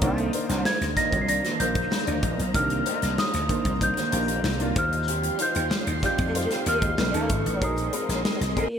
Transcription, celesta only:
0.66 0.80 G#6 medium
0.97 1.22 A#6 loud
1.21 1.28 C7 medium
1.29 1.61 A#6 loud
1.60 2.58 G6 medium
2.55 3.20 F6 medium
3.19 3.84 D#6 medium
3.83 4.73 G6 loud
4.78 5.43 F6 medium
5.42 6.00 G6 loud
6.06 6.70 G6 loud
6.69 7.65 F6 medium
7.64 8.69 D#6 medium

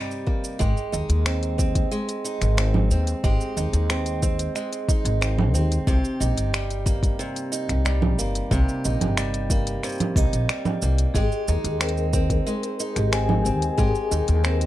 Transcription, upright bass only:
0.60 0.71 G#1 medium
0.93 1.04 D#2 medium
1.09 1.83 D#2 medium
2.41 2.92 G#1 loud
2.91 3.12 D#2 medium
3.24 3.35 G#1 medium
3.57 3.68 D#2 loud
3.73 4.46 D#2 medium
5.05 5.54 G#1 medium
5.54 5.76 D#2 medium
5.87 5.98 C2 medium
6.21 6.37 A#1 loud
6.37 7.10 G1 medium
7.69 8.18 C2 medium
8.18 8.40 G1 medium
8.51 8.62 C2 medium
8.85 9.01 A#1 loud
9.01 9.74 G1 medium
10.16 10.27 C2 loud
10.33 10.44 A#1 medium
10.82 11.04 C2 medium
11.15 11.26 G#1 medium
11.48 11.59 D#2 loud
11.64 12.38 D#2 medium
12.96 13.47 G#1 loud
13.46 13.67 D#2 medium
13.78 13.89 G#1 medium
14.12 14.22 D#2 medium
14.29 14.66 D#2 medium

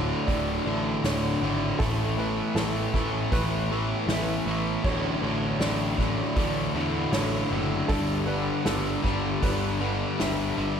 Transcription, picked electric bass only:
0.00 0.12 D1 medium
0.28 0.58 D1 medium
0.65 0.96 A1 medium
1.04 1.34 D1 medium
1.41 1.72 G#1 medium
1.80 2.40 A1 loud
2.55 2.85 A1 loud
2.94 3.24 A1 loud
3.32 3.92 A1 loud
4.07 4.38 A1 loud
4.45 4.76 A1 loud
4.84 5.15 A1 loud
5.22 5.52 A1 loud
5.60 6.21 A1 loud
6.36 6.67 A1 loud
6.74 7.05 E2 medium
7.12 7.43 A1 loud
7.51 7.81 F#1 loud
7.89 8.50 G1 loud
8.66 8.96 G1 loud
9.04 9.35 G1 medium
9.42 10.03 G1 loud
10.20 10.50 G1 medium
10.58 10.79 G1 loud

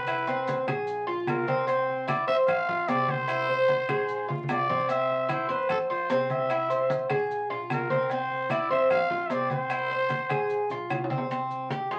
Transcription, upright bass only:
0.00 0.61 C2 medium
0.67 1.24 A#1 medium
1.28 2.22 C2 medium
2.28 2.84 F2 medium
2.89 3.83 C2 medium
3.89 4.45 A#1 medium
4.49 5.43 C2 medium
5.49 6.05 F2 medium
6.10 7.04 C2 medium
7.10 7.47 A#1 medium
7.50 7.69 A#1 medium
7.70 8.64 C2 medium
8.70 9.26 F2 medium
9.30 10.24 C2 medium
10.30 10.68 A#1 medium
10.70 10.89 A#1 medium
10.90 11.85 C2 medium
11.91 11.99 F2 medium

